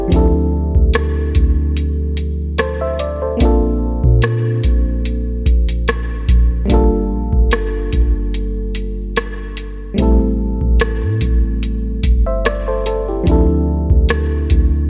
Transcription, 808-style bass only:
0, 0, Header, 1, 2, 480
1, 0, Start_track
1, 0, Tempo, 821918
1, 69, Time_signature, 4, 2, 24, 8
1, 8696, End_track
2, 0, Start_track
2, 0, Title_t, "808-style bass"
2, 0, Program_c, 0, 38
2, 70, Note_on_c, 0, 38, 113
2, 424, Note_off_c, 0, 38, 0
2, 439, Note_on_c, 0, 38, 98
2, 775, Note_off_c, 0, 38, 0
2, 792, Note_on_c, 0, 38, 100
2, 1967, Note_off_c, 0, 38, 0
2, 1990, Note_on_c, 0, 34, 105
2, 2344, Note_off_c, 0, 34, 0
2, 2358, Note_on_c, 0, 46, 98
2, 2694, Note_off_c, 0, 46, 0
2, 2712, Note_on_c, 0, 34, 103
2, 3171, Note_off_c, 0, 34, 0
2, 3189, Note_on_c, 0, 34, 99
2, 3563, Note_on_c, 0, 33, 90
2, 3572, Note_off_c, 0, 34, 0
2, 3666, Note_off_c, 0, 33, 0
2, 3670, Note_on_c, 0, 34, 104
2, 3900, Note_off_c, 0, 34, 0
2, 3912, Note_on_c, 0, 31, 104
2, 4152, Note_on_c, 0, 34, 94
2, 4161, Note_off_c, 0, 31, 0
2, 4274, Note_off_c, 0, 34, 0
2, 4279, Note_on_c, 0, 31, 100
2, 4615, Note_off_c, 0, 31, 0
2, 4632, Note_on_c, 0, 31, 104
2, 5807, Note_off_c, 0, 31, 0
2, 5831, Note_on_c, 0, 33, 112
2, 6185, Note_off_c, 0, 33, 0
2, 6199, Note_on_c, 0, 33, 107
2, 6441, Note_on_c, 0, 45, 97
2, 6450, Note_off_c, 0, 33, 0
2, 6544, Note_off_c, 0, 45, 0
2, 6552, Note_on_c, 0, 33, 100
2, 7011, Note_off_c, 0, 33, 0
2, 7028, Note_on_c, 0, 31, 99
2, 7725, Note_off_c, 0, 31, 0
2, 7749, Note_on_c, 0, 38, 108
2, 8104, Note_off_c, 0, 38, 0
2, 8118, Note_on_c, 0, 38, 99
2, 8455, Note_off_c, 0, 38, 0
2, 8472, Note_on_c, 0, 38, 101
2, 8696, Note_off_c, 0, 38, 0
2, 8696, End_track
0, 0, End_of_file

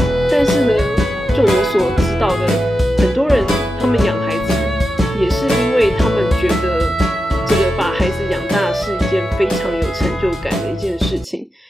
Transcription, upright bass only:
0, 0, Header, 1, 2, 480
1, 0, Start_track
1, 0, Key_signature, 4, "major"
1, 0, Tempo, 501672
1, 1896, Time_signature, 4, 2, 24, 8
1, 10758, End_track
2, 0, Start_track
2, 0, Title_t, "Upright bass"
2, 0, Program_c, 0, 32
2, 0, Note_on_c, 0, 28, 108
2, 239, Note_off_c, 0, 28, 0
2, 370, Note_on_c, 0, 28, 95
2, 447, Note_off_c, 0, 28, 0
2, 461, Note_on_c, 0, 32, 92
2, 721, Note_off_c, 0, 32, 0
2, 755, Note_on_c, 0, 35, 95
2, 913, Note_off_c, 0, 35, 0
2, 939, Note_on_c, 0, 30, 101
2, 1200, Note_off_c, 0, 30, 0
2, 1236, Note_on_c, 0, 32, 88
2, 1393, Note_off_c, 0, 32, 0
2, 1418, Note_on_c, 0, 30, 94
2, 1548, Note_off_c, 0, 30, 0
2, 1714, Note_on_c, 0, 28, 91
2, 1793, Note_off_c, 0, 28, 0
2, 1810, Note_on_c, 0, 30, 96
2, 1887, Note_off_c, 0, 30, 0
2, 1893, Note_on_c, 0, 28, 108
2, 2156, Note_off_c, 0, 28, 0
2, 2201, Note_on_c, 0, 32, 89
2, 2617, Note_off_c, 0, 32, 0
2, 2677, Note_on_c, 0, 35, 98
2, 2964, Note_off_c, 0, 35, 0
2, 3159, Note_on_c, 0, 32, 102
2, 3236, Note_off_c, 0, 32, 0
2, 3255, Note_on_c, 0, 30, 95
2, 3329, Note_off_c, 0, 30, 0
2, 3343, Note_on_c, 0, 30, 93
2, 3642, Note_off_c, 0, 30, 0
2, 3642, Note_on_c, 0, 32, 96
2, 3796, Note_off_c, 0, 32, 0
2, 3815, Note_on_c, 0, 33, 97
2, 4077, Note_off_c, 0, 33, 0
2, 4208, Note_on_c, 0, 33, 103
2, 4297, Note_off_c, 0, 33, 0
2, 4297, Note_on_c, 0, 37, 96
2, 4558, Note_off_c, 0, 37, 0
2, 4598, Note_on_c, 0, 40, 91
2, 4753, Note_off_c, 0, 40, 0
2, 4779, Note_on_c, 0, 35, 105
2, 5038, Note_off_c, 0, 35, 0
2, 5077, Note_on_c, 0, 37, 92
2, 5232, Note_off_c, 0, 37, 0
2, 5256, Note_on_c, 0, 35, 106
2, 5386, Note_off_c, 0, 35, 0
2, 5557, Note_on_c, 0, 30, 91
2, 5634, Note_off_c, 0, 30, 0
2, 5647, Note_on_c, 0, 32, 97
2, 5723, Note_off_c, 0, 32, 0
2, 5732, Note_on_c, 0, 33, 108
2, 5994, Note_off_c, 0, 33, 0
2, 6039, Note_on_c, 0, 37, 96
2, 6455, Note_off_c, 0, 37, 0
2, 6520, Note_on_c, 0, 40, 90
2, 6804, Note_off_c, 0, 40, 0
2, 6996, Note_on_c, 0, 37, 94
2, 7073, Note_off_c, 0, 37, 0
2, 7088, Note_on_c, 0, 35, 86
2, 7164, Note_off_c, 0, 35, 0
2, 7171, Note_on_c, 0, 28, 107
2, 7434, Note_off_c, 0, 28, 0
2, 7471, Note_on_c, 0, 30, 88
2, 7629, Note_off_c, 0, 30, 0
2, 7650, Note_on_c, 0, 28, 93
2, 7992, Note_off_c, 0, 28, 0
2, 8038, Note_on_c, 0, 33, 82
2, 8119, Note_off_c, 0, 33, 0
2, 8130, Note_on_c, 0, 35, 86
2, 8394, Note_off_c, 0, 35, 0
2, 8434, Note_on_c, 0, 33, 83
2, 8591, Note_off_c, 0, 33, 0
2, 8614, Note_on_c, 0, 32, 89
2, 8876, Note_off_c, 0, 32, 0
2, 8913, Note_on_c, 0, 30, 86
2, 9333, Note_off_c, 0, 30, 0
2, 9395, Note_on_c, 0, 30, 87
2, 9552, Note_off_c, 0, 30, 0
2, 9571, Note_on_c, 0, 28, 94
2, 9913, Note_off_c, 0, 28, 0
2, 9962, Note_on_c, 0, 30, 85
2, 10042, Note_off_c, 0, 30, 0
2, 10051, Note_on_c, 0, 32, 78
2, 10315, Note_off_c, 0, 32, 0
2, 10353, Note_on_c, 0, 37, 83
2, 10512, Note_off_c, 0, 37, 0
2, 10541, Note_on_c, 0, 35, 91
2, 10758, Note_off_c, 0, 35, 0
2, 10758, End_track
0, 0, End_of_file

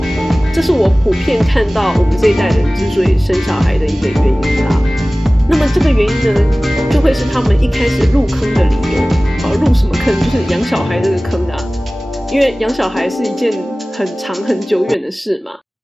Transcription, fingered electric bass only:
0, 0, Header, 1, 2, 480
1, 0, Start_track
1, 0, Key_signature, -2, "minor"
1, 0, Tempo, 550459
1, 1703, Time_signature, 4, 2, 24, 8
1, 13029, End_track
2, 0, Start_track
2, 0, Title_t, "Fingered electric bass"
2, 0, Program_c, 0, 33
2, 22, Note_on_c, 0, 41, 82
2, 124, Note_off_c, 0, 41, 0
2, 144, Note_on_c, 0, 41, 93
2, 242, Note_off_c, 0, 41, 0
2, 264, Note_on_c, 0, 29, 92
2, 364, Note_off_c, 0, 29, 0
2, 501, Note_on_c, 0, 41, 90
2, 603, Note_off_c, 0, 41, 0
2, 624, Note_on_c, 0, 41, 72
2, 722, Note_off_c, 0, 41, 0
2, 743, Note_on_c, 0, 29, 85
2, 844, Note_off_c, 0, 29, 0
2, 983, Note_on_c, 0, 41, 92
2, 1084, Note_off_c, 0, 41, 0
2, 1104, Note_on_c, 0, 41, 81
2, 1202, Note_off_c, 0, 41, 0
2, 1224, Note_on_c, 0, 29, 81
2, 1324, Note_off_c, 0, 29, 0
2, 1462, Note_on_c, 0, 41, 86
2, 1563, Note_off_c, 0, 41, 0
2, 1583, Note_on_c, 0, 41, 77
2, 1681, Note_off_c, 0, 41, 0
2, 1703, Note_on_c, 0, 31, 94
2, 1804, Note_off_c, 0, 31, 0
2, 1942, Note_on_c, 0, 43, 84
2, 2043, Note_off_c, 0, 43, 0
2, 2065, Note_on_c, 0, 43, 95
2, 2162, Note_off_c, 0, 43, 0
2, 2183, Note_on_c, 0, 31, 94
2, 2284, Note_off_c, 0, 31, 0
2, 2423, Note_on_c, 0, 43, 88
2, 2524, Note_off_c, 0, 43, 0
2, 2544, Note_on_c, 0, 43, 74
2, 2642, Note_off_c, 0, 43, 0
2, 2664, Note_on_c, 0, 31, 97
2, 2862, Note_off_c, 0, 31, 0
2, 2901, Note_on_c, 0, 43, 87
2, 3003, Note_off_c, 0, 43, 0
2, 3022, Note_on_c, 0, 43, 89
2, 3121, Note_off_c, 0, 43, 0
2, 3144, Note_on_c, 0, 31, 91
2, 3244, Note_off_c, 0, 31, 0
2, 3379, Note_on_c, 0, 43, 83
2, 3482, Note_off_c, 0, 43, 0
2, 3502, Note_on_c, 0, 43, 88
2, 3601, Note_off_c, 0, 43, 0
2, 3622, Note_on_c, 0, 38, 94
2, 3724, Note_off_c, 0, 38, 0
2, 3861, Note_on_c, 0, 33, 84
2, 3963, Note_off_c, 0, 33, 0
2, 3982, Note_on_c, 0, 33, 93
2, 4081, Note_off_c, 0, 33, 0
2, 4103, Note_on_c, 0, 38, 94
2, 4204, Note_off_c, 0, 38, 0
2, 4341, Note_on_c, 0, 33, 95
2, 4443, Note_off_c, 0, 33, 0
2, 4466, Note_on_c, 0, 33, 77
2, 4563, Note_off_c, 0, 33, 0
2, 4584, Note_on_c, 0, 38, 99
2, 4782, Note_off_c, 0, 38, 0
2, 4822, Note_on_c, 0, 33, 87
2, 4923, Note_off_c, 0, 33, 0
2, 4945, Note_on_c, 0, 33, 87
2, 5042, Note_off_c, 0, 33, 0
2, 5064, Note_on_c, 0, 38, 91
2, 5164, Note_off_c, 0, 38, 0
2, 5302, Note_on_c, 0, 48, 84
2, 5403, Note_off_c, 0, 48, 0
2, 5426, Note_on_c, 0, 48, 92
2, 5523, Note_off_c, 0, 48, 0
2, 5545, Note_on_c, 0, 36, 98
2, 5645, Note_off_c, 0, 36, 0
2, 5783, Note_on_c, 0, 48, 85
2, 5884, Note_off_c, 0, 48, 0
2, 5903, Note_on_c, 0, 48, 99
2, 6001, Note_off_c, 0, 48, 0
2, 6023, Note_on_c, 0, 36, 96
2, 6124, Note_off_c, 0, 36, 0
2, 6264, Note_on_c, 0, 48, 91
2, 6364, Note_off_c, 0, 48, 0
2, 6387, Note_on_c, 0, 48, 80
2, 6483, Note_off_c, 0, 48, 0
2, 6505, Note_on_c, 0, 36, 98
2, 6703, Note_off_c, 0, 36, 0
2, 6747, Note_on_c, 0, 48, 84
2, 6846, Note_off_c, 0, 48, 0
2, 6867, Note_on_c, 0, 48, 93
2, 6963, Note_off_c, 0, 48, 0
2, 6984, Note_on_c, 0, 36, 93
2, 7085, Note_off_c, 0, 36, 0
2, 7222, Note_on_c, 0, 48, 88
2, 7323, Note_off_c, 0, 48, 0
2, 7344, Note_on_c, 0, 48, 93
2, 7442, Note_off_c, 0, 48, 0
2, 7465, Note_on_c, 0, 29, 94
2, 7565, Note_off_c, 0, 29, 0
2, 7703, Note_on_c, 0, 41, 89
2, 7804, Note_off_c, 0, 41, 0
2, 7827, Note_on_c, 0, 41, 97
2, 7923, Note_off_c, 0, 41, 0
2, 7945, Note_on_c, 0, 29, 97
2, 8045, Note_off_c, 0, 29, 0
2, 8185, Note_on_c, 0, 41, 94
2, 8285, Note_off_c, 0, 41, 0
2, 8308, Note_on_c, 0, 41, 80
2, 8404, Note_off_c, 0, 41, 0
2, 8425, Note_on_c, 0, 29, 91
2, 8525, Note_off_c, 0, 29, 0
2, 8663, Note_on_c, 0, 41, 98
2, 8764, Note_off_c, 0, 41, 0
2, 8785, Note_on_c, 0, 41, 89
2, 8882, Note_off_c, 0, 41, 0
2, 8903, Note_on_c, 0, 29, 89
2, 9004, Note_off_c, 0, 29, 0
2, 9144, Note_on_c, 0, 41, 93
2, 9245, Note_off_c, 0, 41, 0
2, 9265, Note_on_c, 0, 41, 82
2, 9362, Note_off_c, 0, 41, 0
2, 13029, End_track
0, 0, End_of_file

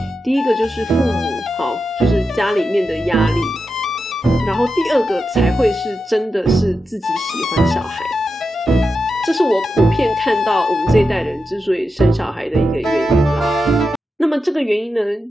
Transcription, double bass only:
0, 0, Header, 1, 2, 480
1, 0, Start_track
1, 0, Key_signature, 0, "minor"
1, 0, Tempo, 557621
1, 772, Time_signature, 4, 2, 24, 8
1, 4137, Tempo, 552995
1, 12077, End_track
2, 0, Start_track
2, 0, Title_t, "Double bass"
2, 0, Program_c, 0, 43
2, 528, Note_on_c, 0, 38, 52
2, 755, Note_off_c, 0, 38, 0
2, 760, Note_on_c, 0, 40, 97
2, 968, Note_off_c, 0, 40, 0
2, 1723, Note_on_c, 0, 35, 92
2, 1930, Note_off_c, 0, 35, 0
2, 2449, Note_on_c, 0, 31, 54
2, 2689, Note_off_c, 0, 31, 0
2, 2694, Note_on_c, 0, 33, 95
2, 2898, Note_off_c, 0, 33, 0
2, 3657, Note_on_c, 0, 28, 89
2, 3859, Note_off_c, 0, 28, 0
2, 4613, Note_on_c, 0, 35, 94
2, 4818, Note_off_c, 0, 35, 0
2, 5572, Note_on_c, 0, 30, 95
2, 5777, Note_off_c, 0, 30, 0
2, 6534, Note_on_c, 0, 40, 96
2, 6735, Note_off_c, 0, 40, 0
2, 7492, Note_on_c, 0, 35, 95
2, 7693, Note_off_c, 0, 35, 0
2, 8452, Note_on_c, 0, 33, 100
2, 8653, Note_off_c, 0, 33, 0
2, 9408, Note_on_c, 0, 28, 96
2, 9612, Note_off_c, 0, 28, 0
2, 10376, Note_on_c, 0, 33, 92
2, 10581, Note_off_c, 0, 33, 0
2, 10855, Note_on_c, 0, 28, 62
2, 11061, Note_off_c, 0, 28, 0
2, 11336, Note_on_c, 0, 38, 100
2, 11541, Note_off_c, 0, 38, 0
2, 11818, Note_on_c, 0, 33, 61
2, 12021, Note_off_c, 0, 33, 0
2, 12077, End_track
0, 0, End_of_file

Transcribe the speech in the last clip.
第一个就是父母好，就是家里面的压力，然后第二个才会是真的是自己喜欢小孩。这是我普遍看到我们这一代人之所以生小孩的一个原因啦。那么这个原因呢，